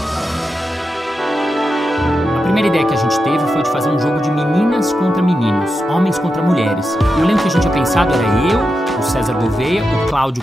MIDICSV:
0, 0, Header, 1, 9, 480
1, 0, Start_track
1, 0, Key_signature, 2, "major"
1, 0, Tempo, 362100
1, 1556, Time_signature, 3, 2, 24, 8
1, 2508, Tempo, 352734
1, 11148, Tempo, 368324
1, 13580, End_track
2, 0, Start_track
2, 0, Title_t, "Violin section"
2, 0, Program_c, 0, 48
2, 13312, Note_on_c, 0, 85, 32
2, 13580, Note_off_c, 0, 85, 0
2, 13580, End_track
3, 0, Start_track
3, 0, Title_t, "Flute"
3, 0, Program_c, 1, 73
3, 1562, Note_on_c, 1, 81, 32
3, 2006, Note_off_c, 1, 81, 0
3, 2035, Note_on_c, 1, 81, 33
3, 2968, Note_off_c, 1, 81, 0
3, 2991, Note_on_c, 1, 79, 40
3, 3454, Note_off_c, 1, 79, 0
3, 3461, Note_on_c, 1, 79, 39
3, 3914, Note_off_c, 1, 79, 0
3, 3922, Note_on_c, 1, 79, 42
3, 4404, Note_on_c, 1, 78, 47
3, 4424, Note_off_c, 1, 79, 0
3, 4880, Note_off_c, 1, 78, 0
3, 4888, Note_on_c, 1, 78, 39
3, 5352, Note_off_c, 1, 78, 0
3, 5360, Note_on_c, 1, 78, 35
3, 5839, Note_off_c, 1, 78, 0
3, 5855, Note_on_c, 1, 78, 34
3, 6328, Note_off_c, 1, 78, 0
3, 6337, Note_on_c, 1, 81, 37
3, 6418, Note_off_c, 1, 81, 0
3, 6585, Note_on_c, 1, 83, 38
3, 6814, Note_off_c, 1, 83, 0
3, 6823, Note_on_c, 1, 85, 39
3, 7066, Note_off_c, 1, 85, 0
3, 7076, Note_on_c, 1, 81, 31
3, 7311, Note_off_c, 1, 81, 0
3, 7319, Note_on_c, 1, 81, 33
3, 7799, Note_on_c, 1, 78, 33
3, 7819, Note_off_c, 1, 81, 0
3, 8281, Note_off_c, 1, 78, 0
3, 8288, Note_on_c, 1, 78, 32
3, 8765, Note_on_c, 1, 76, 37
3, 8785, Note_off_c, 1, 78, 0
3, 9355, Note_off_c, 1, 76, 0
3, 9721, Note_on_c, 1, 76, 38
3, 10161, Note_off_c, 1, 76, 0
3, 10169, Note_on_c, 1, 78, 48
3, 10620, Note_off_c, 1, 78, 0
3, 10667, Note_on_c, 1, 78, 50
3, 11131, Note_off_c, 1, 78, 0
3, 11139, Note_on_c, 1, 78, 40
3, 11388, Note_on_c, 1, 80, 36
3, 11408, Note_off_c, 1, 78, 0
3, 11627, Note_on_c, 1, 81, 33
3, 11646, Note_off_c, 1, 80, 0
3, 12104, Note_off_c, 1, 81, 0
3, 12119, Note_on_c, 1, 81, 34
3, 12586, Note_off_c, 1, 81, 0
3, 12594, Note_on_c, 1, 80, 27
3, 12673, Note_off_c, 1, 80, 0
3, 13580, End_track
4, 0, Start_track
4, 0, Title_t, "Cor anglais"
4, 0, Program_c, 2, 69
4, 1559, Note_on_c, 2, 66, 47
4, 1792, Note_on_c, 2, 67, 47
4, 1812, Note_off_c, 2, 66, 0
4, 2026, Note_off_c, 2, 67, 0
4, 2034, Note_on_c, 2, 69, 51
4, 2257, Note_off_c, 2, 69, 0
4, 2265, Note_on_c, 2, 66, 51
4, 2512, Note_on_c, 2, 71, 61
4, 2532, Note_off_c, 2, 66, 0
4, 2767, Note_on_c, 2, 69, 50
4, 2787, Note_off_c, 2, 71, 0
4, 2993, Note_off_c, 2, 69, 0
4, 3001, Note_on_c, 2, 73, 66
4, 3228, Note_off_c, 2, 73, 0
4, 3247, Note_on_c, 2, 71, 60
4, 3467, Note_off_c, 2, 71, 0
4, 3477, Note_on_c, 2, 73, 64
4, 3706, Note_on_c, 2, 74, 59
4, 3727, Note_off_c, 2, 73, 0
4, 3935, Note_off_c, 2, 74, 0
4, 3941, Note_on_c, 2, 73, 66
4, 4400, Note_on_c, 2, 74, 75
4, 4421, Note_off_c, 2, 73, 0
4, 4641, Note_off_c, 2, 74, 0
4, 4653, Note_on_c, 2, 76, 62
4, 4877, Note_off_c, 2, 76, 0
4, 4885, Note_on_c, 2, 74, 59
4, 4991, Note_off_c, 2, 74, 0
4, 5136, Note_on_c, 2, 73, 52
4, 5242, Note_off_c, 2, 73, 0
4, 5374, Note_on_c, 2, 71, 54
4, 5625, Note_on_c, 2, 66, 48
4, 5646, Note_off_c, 2, 71, 0
4, 5859, Note_off_c, 2, 66, 0
4, 5870, Note_on_c, 2, 71, 52
4, 6355, Note_on_c, 2, 69, 40
4, 6376, Note_off_c, 2, 71, 0
4, 7082, Note_off_c, 2, 69, 0
4, 7312, Note_on_c, 2, 66, 54
4, 7541, Note_off_c, 2, 66, 0
4, 7564, Note_on_c, 2, 67, 43
4, 7672, Note_off_c, 2, 67, 0
4, 7803, Note_on_c, 2, 69, 45
4, 8029, Note_off_c, 2, 69, 0
4, 8037, Note_on_c, 2, 66, 40
4, 8147, Note_off_c, 2, 66, 0
4, 8262, Note_on_c, 2, 71, 55
4, 8375, Note_off_c, 2, 71, 0
4, 8510, Note_on_c, 2, 69, 49
4, 8756, Note_on_c, 2, 73, 60
4, 8776, Note_off_c, 2, 69, 0
4, 8977, Note_off_c, 2, 73, 0
4, 8986, Note_on_c, 2, 71, 53
4, 9097, Note_off_c, 2, 71, 0
4, 9230, Note_on_c, 2, 73, 63
4, 9471, Note_on_c, 2, 74, 58
4, 9491, Note_off_c, 2, 73, 0
4, 9716, Note_on_c, 2, 73, 67
4, 9736, Note_off_c, 2, 74, 0
4, 10183, Note_off_c, 2, 73, 0
4, 10191, Note_on_c, 2, 71, 76
4, 10297, Note_off_c, 2, 71, 0
4, 10420, Note_on_c, 2, 69, 59
4, 10663, Note_on_c, 2, 73, 68
4, 10684, Note_off_c, 2, 69, 0
4, 10890, Note_off_c, 2, 73, 0
4, 10898, Note_on_c, 2, 71, 65
4, 11139, Note_on_c, 2, 69, 69
4, 11159, Note_off_c, 2, 71, 0
4, 11373, Note_off_c, 2, 69, 0
4, 11381, Note_on_c, 2, 69, 61
4, 11628, Note_on_c, 2, 66, 56
4, 11648, Note_off_c, 2, 69, 0
4, 12100, Note_on_c, 2, 64, 41
4, 12119, Note_off_c, 2, 66, 0
4, 12830, Note_off_c, 2, 64, 0
4, 13580, End_track
5, 0, Start_track
5, 0, Title_t, "Violin section"
5, 0, Program_c, 3, 48
5, 13080, Note_on_c, 3, 64, 50
5, 13518, Note_off_c, 3, 64, 0
5, 13580, End_track
6, 0, Start_track
6, 0, Title_t, "Clarinet"
6, 0, Program_c, 4, 71
6, 1564, Note_on_c, 4, 62, 35
6, 2007, Note_off_c, 4, 62, 0
6, 2034, Note_on_c, 4, 62, 37
6, 2993, Note_on_c, 4, 64, 40
6, 3014, Note_off_c, 4, 62, 0
6, 3447, Note_off_c, 4, 64, 0
6, 3455, Note_on_c, 4, 64, 45
6, 3907, Note_off_c, 4, 64, 0
6, 3915, Note_on_c, 4, 64, 40
6, 4386, Note_off_c, 4, 64, 0
6, 4394, Note_on_c, 4, 62, 46
6, 4855, Note_off_c, 4, 62, 0
6, 4863, Note_on_c, 4, 62, 39
6, 5340, Note_off_c, 4, 62, 0
6, 5348, Note_on_c, 4, 62, 38
6, 5833, Note_off_c, 4, 62, 0
6, 5849, Note_on_c, 4, 62, 35
6, 6329, Note_off_c, 4, 62, 0
6, 6335, Note_on_c, 4, 62, 31
6, 6809, Note_off_c, 4, 62, 0
6, 6817, Note_on_c, 4, 61, 32
6, 7063, Note_off_c, 4, 61, 0
6, 7320, Note_on_c, 4, 62, 33
6, 7802, Note_on_c, 4, 64, 30
6, 7823, Note_off_c, 4, 62, 0
6, 8283, Note_off_c, 4, 64, 0
6, 8296, Note_on_c, 4, 62, 34
6, 8765, Note_on_c, 4, 61, 35
6, 8786, Note_off_c, 4, 62, 0
6, 9255, Note_on_c, 4, 64, 36
6, 9275, Note_off_c, 4, 61, 0
6, 9721, Note_off_c, 4, 64, 0
6, 9729, Note_on_c, 4, 64, 40
6, 10185, Note_off_c, 4, 64, 0
6, 10207, Note_on_c, 4, 61, 42
6, 10640, Note_off_c, 4, 61, 0
6, 10674, Note_on_c, 4, 61, 49
6, 11143, Note_off_c, 4, 61, 0
6, 11164, Note_on_c, 4, 61, 44
6, 11618, Note_off_c, 4, 61, 0
6, 11625, Note_on_c, 4, 61, 36
6, 12094, Note_off_c, 4, 61, 0
6, 12107, Note_on_c, 4, 61, 33
6, 12352, Note_on_c, 4, 62, 30
6, 12372, Note_off_c, 4, 61, 0
6, 12600, Note_on_c, 4, 64, 30
6, 12620, Note_off_c, 4, 62, 0
6, 12838, Note_off_c, 4, 64, 0
6, 13580, End_track
7, 0, Start_track
7, 0, Title_t, "Viola section"
7, 0, Program_c, 5, 48
7, 13316, Note_on_c, 5, 52, 32
7, 13318, Note_on_c, 5, 69, 30
7, 13580, Note_off_c, 5, 52, 0
7, 13580, Note_off_c, 5, 69, 0
7, 13580, End_track
8, 0, Start_track
8, 0, Title_t, "Bassoon"
8, 0, Program_c, 6, 70
8, 1566, Note_on_c, 6, 50, 34
8, 2980, Note_on_c, 6, 45, 43
8, 3000, Note_off_c, 6, 50, 0
8, 4387, Note_off_c, 6, 45, 0
8, 4395, Note_on_c, 6, 47, 44
8, 5816, Note_off_c, 6, 47, 0
8, 5857, Note_on_c, 6, 45, 34
8, 7053, Note_off_c, 6, 45, 0
8, 7315, Note_on_c, 6, 50, 34
8, 8707, Note_off_c, 6, 50, 0
8, 8775, Note_on_c, 6, 57, 35
8, 10165, Note_off_c, 6, 57, 0
8, 10186, Note_on_c, 6, 54, 49
8, 11635, Note_on_c, 6, 52, 37
8, 11654, Note_off_c, 6, 54, 0
8, 12060, Note_off_c, 6, 52, 0
8, 12109, Note_on_c, 6, 56, 40
8, 12216, Note_off_c, 6, 56, 0
8, 12344, Note_on_c, 6, 57, 27
8, 12454, Note_off_c, 6, 57, 0
8, 12581, Note_on_c, 6, 59, 36
8, 12693, Note_off_c, 6, 59, 0
8, 12830, Note_on_c, 6, 56, 29
8, 12939, Note_off_c, 6, 56, 0
8, 13580, End_track
9, 0, Start_track
9, 0, Title_t, "Double bass section"
9, 0, Program_c, 7, 48
9, 13074, Note_on_c, 7, 33, 42
9, 13493, Note_off_c, 7, 33, 0
9, 13580, End_track
0, 0, End_of_file